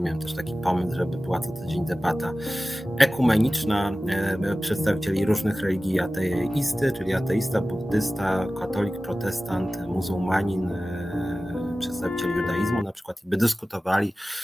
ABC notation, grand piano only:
X:1
M:4/4
L:1/8
Q:1/4=76
K:Bbmix
V:1 name="Grand piano" clef=bass
E,, B,, C, B,, E,, B, C B,, | E,, E, F, E, E,, C D E, | B,,, B,, C, B,, B,,, B, C B,, | B,,, F,, G,, F,, B,,, _C D F,, |]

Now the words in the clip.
Miałem też taki pomysł, żeby była co tydzień debata ekumeniczna y, przedstawicieli różnych religii ateisty, czyli ateista, buddysta, katolik, protestant, muzułmanin, przedstawiciel judaizmu na przykład i by dyskutowali